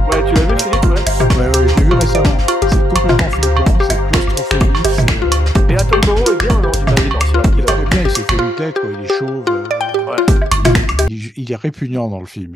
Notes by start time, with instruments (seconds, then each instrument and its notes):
Already playing: ambient pad G4 C5 F5 A#5
0.12 sub bass G1, synth arpeggio sound G4, closed hi-hat, cowbell, low woodblock
0.35 kick, snare, closed hi-hat
0.49 sub bass G1, synth arpeggio sound G4
0.59 closed hi-hat
0.73 sub bass G1, closed hi-hat, cowbell
0.82 synth arpeggio sound F4, kick, closed hi-hat
0.96 snare
1.07 sub bass G1, closed hi-hat, open hi-hat, low woodblock
1.20 synth arpeggio sound G4, closed hi-hat, mid tom, low woodblock
1.30 kick, snare, closed hi-hat, cowbell
1.44 sub bass D2
1.54 synth arpeggio sound G4, closed hi-hat
1.68 snare
1.77 sub bass G1, kick, closed hi-hat
1.91 synth arpeggio sound F4, mid tom, cowbell
2.01 sub bass G1, closed hi-hat
2.15 synth arpeggio sound D5, closed hi-hat
2.25 synth arpeggio sound D4, kick, snare, closed hi-hat
2.38 sub bass G1, snare
2.48 synth arpeggio sound F4, closed hi-hat, cowbell
2.62 sub bass G1, synth arpeggio sound G4, closed hi-hat
2.72 synth arpeggio sound G4, kick, closed hi-hat
2.96 sub bass G1, closed hi-hat, cowbell, high woodblock
3.09 synth arpeggio sound F4, snare, mid tom, low woodblock
3.19 finger snap, kick, snare, closed hi-hat
3.33 sub bass D2, high woodblock
3.43 synth arpeggio sound G4, closed hi-hat
3.57 cowbell
3.66 sub bass G1, kick, closed hi-hat
3.80 synth arpeggio sound G4, high woodblock
3.90 sub bass G1, closed hi-hat, low woodblock
4.13 synth arpeggio sound F4, finger snap, kick, snare, closed hi-hat, cowbell
4.27 sub bass G1, high woodblock
4.37 closed hi-hat
4.51 sub bass G1, synth arpeggio sound G4, finger snap, closed hi-hat
4.60 kick, closed hi-hat, high woodblock
4.75 snare, cowbell
4.84 sub bass G1, synth arpeggio sound G4, closed hi-hat, open hi-hat, low woodblock
4.98 closed hi-hat, mid tom, low woodblock
5.08 finger snap, kick, snare, closed hi-hat, high woodblock
5.22 sub bass D2, synth arpeggio sound F4
5.32 closed hi-hat, cowbell
5.46 snare
5.55 sub bass G1, synth arpeggio sound G4, kick, closed hi-hat, high woodblock
5.69 mid tom
5.79 sub bass G1, closed hi-hat
5.93 synth arpeggio sound G4, cowbell, high woodblock
6.03 finger snap, kick, snare, closed hi-hat
6.16 sub bass G1, snare
6.26 synth arpeggio sound F4, closed hi-hat
6.40 sub bass G1, finger snap, closed hi-hat, high woodblock
6.50 kick, closed hi-hat, cowbell
6.63 synth arpeggio sound G4
6.73 sub bass G1, closed hi-hat
6.87 snare, mid tom, high woodblock, low woodblock
6.96 synth arpeggio sound G4, finger snap, kick, snare, closed hi-hat
7.11 sub bass D2, cowbell
7.20 closed hi-hat, high woodblock
7.34 synth arpeggio sound F4
7.44 sub bass G1, kick, closed hi-hat
7.67 sub bass G1, synth arpeggio sound G4, closed hi-hat, cowbell, high woodblock, low woodblock
7.91 finger snap, kick, snare, closed hi-hat
8.05 sub bass G1, synth arpeggio sound G4
8.15 closed hi-hat, high woodblock
8.29 sub bass G1, finger snap, closed hi-hat, cowbell
8.39 synth arpeggio sound F4
8.76 synth arpeggio sound G4
9.10 synth arpeggio sound G4
9.47 synth arpeggio sound F4
9.71 synth arpeggio sound D5
9.81 synth arpeggio sound G5
9.94 synth arpeggio sound G4
10.18 synth arpeggio sound F4
10.28 synth arpeggio sound G4, kick, closed hi-hat
10.42 low woodblock
10.51 sub bass G1, closed hi-hat, cowbell, high woodblock
10.65 synth arpeggio sound F4, snare, closed hi-hat, mid tom, low woodblock
10.75 finger snap, kick, snare, closed hi-hat
10.89 sub bass D2, closed hi-hat, high woodblock
10.99 synth arpeggio sound G4, closed hi-hat, low woodblock